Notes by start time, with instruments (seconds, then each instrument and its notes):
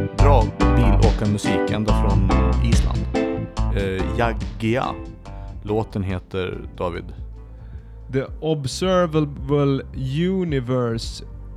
0.18 fingered electric bass G1, clav G2, closed hi-hat
0.41 tonewheel organ G2 D3, closed hi-hat
0.60 fingered electric bass B1, clav B2, tonewheel organ G3 B3 D4, grand piano B3 D4 G4 B4, clean electric guitar D4 G4 B4, closed hi-hat
0.83 fingered electric bass G1, clav G2, tonewheel organ G2 D3
1.03 kick, snare, closed hi-hat
1.25 tonewheel organ G2 D3, closed hi-hat
1.44 tonewheel organ G3 B3 D4, grand piano B3 D4 G4 B4, clean electric guitar D4 G4 B4, closed hi-hat
1.67 tonewheel organ G2 D3, closed hi-hat
1.88 fingered electric bass A1, clav A2, closed hi-hat
2.10 tonewheel organ A2 E3, closed hi-hat
2.29 fingered electric bass B1, clav B2, tonewheel organ A3 C4 E4, grand piano C4 E4 A4 C5, clean electric guitar E4 A4 C5, closed hi-hat
2.53 closed hi-hat
2.72 kick, snare, closed hi-hat
2.95 tonewheel organ A2 E3, closed hi-hat
3.14 tonewheel organ A3 C4 E4, grand piano C4 E4 A4 C5, clean electric guitar E4 A4 C5, closed hi-hat
3.37 tonewheel organ A2 E3
3.57 fingered electric bass A1, clav A2, closed hi-hat
3.79 tonewheel organ A2 E3, closed hi-hat
3.99 fingered electric bass C2, clav C3, tonewheel organ A3 C4 E4, grand piano C4 E4 A4 C5, clean electric guitar E4 A4 C5, closed hi-hat
4.21 fingered electric bass A1, clav A2, tonewheel organ A2 E3
4.40 kick, snare, closed hi-hat
4.63 tonewheel organ A2 E3, closed hi-hat
4.83 tonewheel organ A3 C4 E4, grand piano C4 E4 A4 C5, clean electric guitar E4 A4 C5, closed hi-hat
5.05 tonewheel organ A2 E3, closed hi-hat
5.25 fingered electric bass G1, clav G2, closed hi-hat
5.48 tonewheel organ G2 D3, closed hi-hat
5.68 fingered electric bass A1, clav A2, tonewheel organ G3 B3 D4, grand piano B3 D4 G4 B4, clean electric guitar D4 G4 B4, closed hi-hat
5.90 closed hi-hat
6.10 kick, snare, closed hi-hat
6.32 tonewheel organ G2 D3, closed hi-hat
6.51 tonewheel organ G3 B3 D4, grand piano B3 D4 G4 B4, clean electric guitar D4 G4 B4, closed hi-hat
6.73 tonewheel organ G2 D3, closed hi-hat
6.95 fingered electric bass G1, clav G2, closed hi-hat
7.16 tonewheel organ G2 D3, closed hi-hat
7.36 fingered electric bass B1, clav B2, tonewheel organ G3 B3 D4, grand piano B3 D4 G4 B4, clean electric guitar D4 G4 B4, closed hi-hat
7.58 fingered electric bass G1, tonewheel organ G2 D3, clav G2, closed hi-hat
7.78 kick, closed hi-hat
8.00 tonewheel organ G2 D3, closed hi-hat
8.20 tonewheel organ G3 B3 D4, grand piano B3 D4 G4 B4, clean electric guitar D4 G4 B4, snare, closed hi-hat
8.43 tonewheel organ G2 D3, snare, closed hi-hat